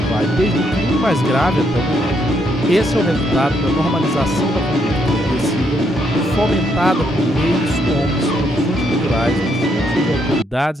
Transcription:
0.02 D3 A3 D4 G#5, kick
0.20 E2 B2 F#5, snare, open hi-hat
0.36 E2 B2 E3 E5, kick
0.55 F#5, muted distorted electric guitar stroke, snare, open hi-hat
0.71 D3 A3 D4 E5, kick
0.88 G2 D3 G3 C#5, kick, snare, open hi-hat
1.07 E2 B2 B4
1.24 E2 B2 E3 C#5, snare, open hi-hat
1.41 G2 D3 G3 B4, kick
1.58 E2 B2 G#4, snare, open hi-hat
1.76 D3 A3 D4 F#4, kick
1.93 G#4, muted distorted electric guitar stroke, snare, open hi-hat
2.11 E2 B2 E3 F#4, kick
2.28 G#4, kick, snare, open hi-hat
2.45 E2 B2 E3, kick
2.62 A2 E3 A3, snare, open hi-hat
2.81 D3 A3 D4 G#5, kick
2.98 E2 B2 F#5, snare, open hi-hat
3.15 E2 B2 E3 E5, kick
3.32 F#5, muted distorted electric guitar stroke, snare, open hi-hat
3.50 D3 A3 D4 E5, kick
3.67 G2 D3 G3 C#5, kick, snare, open hi-hat
3.86 E2 B2 B4
4.02 E2 B2 E3 C#5, snare, open hi-hat
4.19 G2 D3 G3 B4, kick
4.38 E2 B2 G#4, snare, open hi-hat
4.54 D3 A3 D4 F#4, kick
4.72 G#4, muted distorted electric guitar stroke, snare, open hi-hat
4.89 E2 B2 E3 F#4, kick
5.08 B4, kick, snare, crash
5.26 E2 B2 E3, kick
5.43 A2 E3 A3, snare, open hi-hat
5.59 D3 A3 D4, kick
5.79 E2 B2, snare, open hi-hat
5.96 E2 B2 E3 B4 G#5, kick
6.14 D5 F#5, muted distorted electric guitar stroke, snare, open hi-hat
6.32 D3 A3 D4 E5, kick
6.49 G2 D3 G3, kick, snare, open hi-hat
6.67 E2 B2
6.83 E2 B2 E3, snare, open hi-hat
7.00 G2 D3 G3, kick
7.18 E2 B2, snare, open hi-hat
7.35 D3 A3 D4 B4 G#5, kick
7.52 D5 F#5, muted distorted electric guitar stroke, snare, open hi-hat
7.70 E2 B2 E3 E5, kick
7.87 kick, snare, open hi-hat
8.05 E2 B2 E3, kick
8.22 A2 E3 A3, snare, open hi-hat
8.40 D3 A3 D4, kick
8.57 E2 B2, snare, open hi-hat
8.74 E2 B2 E3 D6, kick
8.91 muted distorted electric guitar stroke, snare, open hi-hat
9.08 D3 A3 D4 D6, kick
9.25 G2 D3 G3 B5, kick, snare, open hi-hat
9.44 E2 B2 D6
9.61 E2 B2 E3 B5, snare, open hi-hat
9.79 A#2 F3 A#3 A#5, kick
9.96 B5, snare, open hi-hat
10.14 E2 B2 E3 G5, kick
10.31 E5, snare, open hi-hat

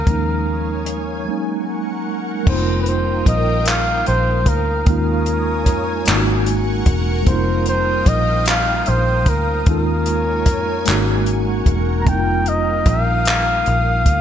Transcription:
Already playing: A#4 F5 D#6
0.06 D#2 F3 G3 A#3 C#4 C#5 G#5, kick, closed hi-hat
0.11 G#3 D#4
0.86 closed hi-hat
1.25 F#3 G#3 A#3 C#4 A#4 F#5 C#6
1.30 D#4
2.43 G3 A#3 A#4 F5 G5 D#6, kick, crash
2.47 F1 C4 D#4 C5
2.53 F4
2.82 B4
2.86 C5, closed hi-hat
3.26 A#1 D#5, kick, closed hi-hat
3.66 F5, clap, closed hi-hat
4.06 A#1 C5, closed hi-hat
4.46 D2 A#4, kick, closed hi-hat
4.86 D#2 G#3 A#3 C#4 D#4 A#4 C#5 G#5 D#6, kick, closed hi-hat
4.91 F4
5.26 closed hi-hat
5.66 F2, kick, closed hi-hat
6.05 G#1 G#3 A#3 C#4 D#4 A#4 F#5 C#6, clap, closed hi-hat
6.10 F4
6.17 F#4
6.46 closed hi-hat
6.86 E1, kick, closed hi-hat
7.23 G3 A#3 D#6, closed hi-hat
7.27 F1 C4 D#4 C5 F5 G5, kick
7.32 F4
7.66 C5, closed hi-hat
8.06 A#1 D#5, kick, closed hi-hat
8.46 F5, clap, closed hi-hat
8.86 A#1 C5, closed hi-hat
9.26 D2 A#4, kick, closed hi-hat
9.65 D#2 G#3 A#3 C#4 D#4 C#5 G#5, kick, closed hi-hat
9.70 F4 A#4
10.06 closed hi-hat
10.46 F2, kick, closed hi-hat
10.85 G#1 G#3 A#3 C4 D#4 A#4 F#5 C#6, clap, closed hi-hat
10.90 C#4 F#4
11.26 closed hi-hat
11.66 E1, kick, closed hi-hat
12.01 G3 A#5
12.05 F1 A#3 C4 F5 G5 D#6, kick, closed hi-hat
12.10 D#4 E4
12.19 F4
12.46 D#5, closed hi-hat
12.86 A#1 F5, kick, closed hi-hat
13.25 clap, closed hi-hat
13.66 A#1, closed hi-hat
14.06 D2, kick, closed hi-hat

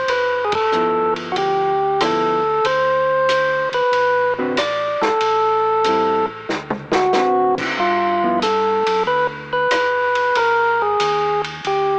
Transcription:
Already playing: C5
0.08 G1 B4, ride
0.45 G#4
0.52 A4, kick, ride
0.72 F3 B3 E4, hi-hat pedal
1.16 ride
1.32 D2 F#4, ride
1.38 G4
2.00 F3 B3 E4 A4, cross-stick, hi-hat pedal, ride
2.64 D2 C5, ride
3.29 hi-hat pedal, ride
3.72 D2 B4, ride
3.92 A1, ride
4.38 D3 C4 F#4 B4
4.57 D5, cross-stick, hi-hat pedal, ride
5.01 A1 A4, snare
5.21 A1, ride
5.84 G3 C4, hi-hat pedal, ride
5.88 E4
6.49 D2, snare
6.70 mid tom
6.92 F#4, snare
7.13 D3 C4 F#4 B4, snare, hi-hat pedal
7.58 kick, crash
7.78 G2 F4
8.23 F3 B3 E4
8.42 A4, hi-hat pedal, ride
8.86 F#2, ride
9.07 D2 B4
9.53 B4
9.71 G1, cross-stick, hi-hat pedal, ride
10.15 ride
10.35 G#1 A#4, ride
10.82 G#4
11.00 D#2, hi-hat pedal, ride
11.44 ride
11.64 D2 G4, ride

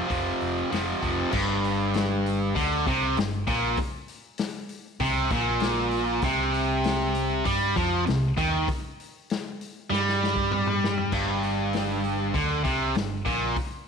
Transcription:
0.08 F1 F2 C3 F3, kick, open hi-hat
0.41 F1, open hi-hat
0.71 F1 F2 C3 F3, snare, open hi-hat
1.01 F1 F2 C3 F3, kick, open hi-hat
1.31 G1 G2, kick, crash
1.64 open hi-hat
1.94 snare, open hi-hat
2.26 open hi-hat
2.55 D2 D3, kick, open hi-hat
2.86 C2 C3, kick, open hi-hat
3.17 G1 G2, snare, open hi-hat
3.47 A#1 A#2, kick, open hi-hat
3.77 kick, open hi-hat
4.08 open hi-hat
4.38 snare, open hi-hat
4.69 open hi-hat
5.00 C2 C3, kick, open hi-hat
5.30 A#1 A#2, kick, open hi-hat
5.60 snare, open hi-hat
5.91 open hi-hat
6.22 C2 C3, kick, open hi-hat
6.54 open hi-hat
6.84 snare, open hi-hat
7.15 open hi-hat
7.44 G2 G3, kick, open hi-hat
7.76 F2 F3, kick, open hi-hat
8.06 C2 C3, snare, open hi-hat
8.37 D#2 D#3, kick, open hi-hat
8.68 kick, open hi-hat
9.00 open hi-hat
9.30 snare, open hi-hat
9.61 open hi-hat
9.90 G2 G3, snare
10.09 snare
10.23 snare
10.36 kick
10.51 mid tom
10.67 mid tom
10.84 snare
10.98 floor tom
11.12 G1 G2, kick, crash
11.43 open hi-hat
11.73 snare, open hi-hat
12.04 open hi-hat
12.34 D2 D3, kick, open hi-hat
12.64 C2 C3, kick, open hi-hat
12.95 G1 G2, snare, open hi-hat
13.25 A#1 A#2, kick, open hi-hat
13.56 kick, open hi-hat

